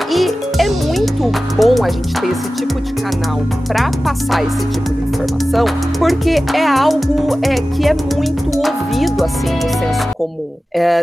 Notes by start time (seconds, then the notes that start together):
0.00 G#4, clap, shaker
0.15 G#4, darbuka ka, low conga, shaker
0.27 A4, shaker
0.42 C#5, shaker
0.54 C#2 B3, kick, closed hi-hat, crash, shaker
0.69 darbuka tek, low conga
0.80 darbuka dum, shaker
0.96 G#1 C#4, closed hi-hat, shaker
1.08 E4, closed hi-hat, low conga, shaker
1.23 darbuka ka
1.34 G#4, clap, darbuka tek, shaker
1.50 closed hi-hat, darbuka tek, low conga, shaker
1.62 B3, closed hi-hat, shaker
1.77 closed hi-hat, darbuka dum, shaker
1.89 kick, darbuka ka, low conga, shaker
2.04 E2, closed hi-hat, shaker
2.16 B3, clap, closed hi-hat, shaker
2.31 low conga
2.44 darbuka tek, shaker
2.58 C#4, closed hi-hat, shaker
2.70 E4, kick, closed hi-hat, low conga, shaker
2.86 darbuka tek
2.97 G#4, darbuka dum, shaker
3.12 G#1, closed hi-hat, low conga, shaker
3.24 B3, closed hi-hat, shaker
3.39 darbuka ka
3.51 kick, darbuka tek, low conga, shaker
3.66 closed hi-hat, shaker
3.78 C#2 B3, closed hi-hat, darbuka dum, shaker
3.93 closed hi-hat, low conga, shaker
4.05 G#1, kick, darbuka ka, shaker
4.20 C#4, closed hi-hat, shaker
4.32 E4, clap, closed hi-hat, low conga, shaker
4.48 darbuka ka
4.59 G#4, shaker
4.74 closed hi-hat, low conga, shaker
4.86 A1 C#4, kick, closed hi-hat, shaker
5.02 darbuka tek
5.13 darbuka dum, low conga, shaker
5.28 E1, closed hi-hat, shaker
5.40 C#4, closed hi-hat, shaker
5.55 darbuka ka, low conga
5.67 clap, darbuka tek, shaker
5.82 E4, closed hi-hat, darbuka tek, shaker
5.94 G#4, closed hi-hat, low conga, shaker
6.10 closed hi-hat, darbuka dum, shaker
6.21 A4, kick, darbuka ka, shaker
6.36 C#2, closed hi-hat, low conga, shaker
6.48 C#4, clap, closed hi-hat, shaker
6.76 darbuka tek, low conga, shaker
6.91 closed hi-hat, shaker
7.02 C#4, kick, closed hi-hat, shaker
7.18 darbuka tek, low conga
7.29 darbuka dum, shaker
7.45 E1 E4, closed hi-hat, shaker
7.57 G#4, closed hi-hat, low conga, shaker
7.72 darbuka ka
7.83 A4, kick, darbuka tek, shaker
7.99 closed hi-hat, low conga, shaker
8.11 E1 C#4, closed hi-hat, darbuka dum, shaker
8.26 closed hi-hat, shaker
8.37 C#2, kick, darbuka ka, low conga, shaker
8.53 E5, closed hi-hat, shaker
8.64 G#5, clap, closed hi-hat, shaker
8.80 darbuka ka, low conga
8.91 A1 C#4, shaker
9.07 closed hi-hat, shaker
9.18 C#2 C#3 E3 G#3 B3 E4, kick, closed hi-hat, shaker
9.34 darbuka tek, low conga
9.46 E5, darbuka dum, shaker
9.60 G#1 B4, closed hi-hat, shaker
9.73 E4 F#5, closed hi-hat, low conga, shaker
9.89 darbuka ka
10.00 G#4, clap, darbuka tek, shaker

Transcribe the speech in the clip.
E é muito bom a gente ter esse tipo de canal para passar esse tipo de informação, porque é algo é, que é muito ouvido assim no senso comum, é,